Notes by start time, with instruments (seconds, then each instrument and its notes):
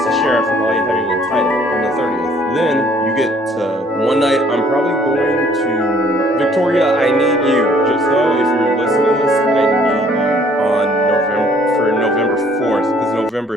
0.04 bassoon A2, french horn C#4, clarinet E4, oboe C#5, flute A5
0.25 bassoon A2, french horn C#4, clarinet E4, oboe C#5, flute C#6
0.46 bassoon A2, french horn C#4, clarinet E4, oboe C#5, flute G#5
0.67 bassoon F#2, french horn C#4, clarinet F#4, oboe C#5, flute A5
0.87 bassoon F#2, french horn C#4, clarinet F#4, oboe C#5, flute A5
1.08 bassoon F#2, french horn C#4, clarinet F#4, oboe C#5, flute B5
1.19 flute C#6
1.28 bassoon D2, french horn B3, clarinet F#4, oboe D5, flute A5
1.50 flute B5
1.60 oboe C#5
1.73 flute F#5
1.90 bassoon E2, french horn B3, clarinet E4, oboe B4, flute G#5
2.24 flute F#5
2.35 flute G#5
2.56 bassoon A2, french horn A3, clarinet E4, oboe C#5, flute A5
3.22 clarinet A4
3.45 clarinet C#5
3.66 clarinet B4
3.87 bassoon A2, french horn C#4, clarinet A4, oboe E5, flute A5
4.30 clarinet G#4
4.50 bassoon A2, french horn D4, clarinet F#4, oboe F#5, flute B5
4.94 clarinet D4
5.15 bassoon G#2, french horn E4, clarinet B4, oboe G#5, flute B5
5.37 oboe G#5
5.58 oboe F#5
5.76 french horn E4, oboe E5, flute G#5
6.18 clarinet C#5
6.31 clarinet D5
6.40 bassoon A2, french horn C#4, clarinet C#5, oboe E5
6.72 clarinet B4
6.81 clarinet C#5
7.01 bassoon B2, french horn D4, clarinet B4, oboe D5, flute G#5
7.42 clarinet G#4
7.62 bassoon A2, french horn C#4, clarinet A4, oboe F#5, flute A5
7.83 clarinet A4
8.04 clarinet G#4
8.16 clarinet F#4
8.24 bassoon B2, french horn B3, clarinet E4
8.65 clarinet B4
8.84 bassoon C#3, french horn A3, clarinet A4, oboe E5, flute A5
9.27 clarinet C#5
9.46 french horn C#4, oboe E5, clarinet E5
9.67 french horn B3
9.72 clarinet F#5
9.81 clarinet E5
9.88 french horn A3, clarinet D5
10.00 clarinet E5
10.08 bassoon D3, french horn B3, clarinet D5, flute F#5, oboe F#5
10.70 french horn A3, clarinet D5, oboe F#5, flute A5
11.12 clarinet C#5
11.32 bassoon C3, french horn D4, clarinet B4, oboe F#5, flute A5
11.75 clarinet A4
11.96 bassoon B2, french horn D4, clarinet G4, oboe G5, flute G5
12.28 clarinet E4, oboe F#5
12.37 clarinet D4
12.60 bassoon A2, clarinet C#4, french horn E4, oboe E5, flute A5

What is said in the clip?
Teixeira for the light heavyweight title on the 30th. Then you get to one night. I'm probably going to Victoria. I need you. Just know if you're listening to this, I need you on November for November 4th because November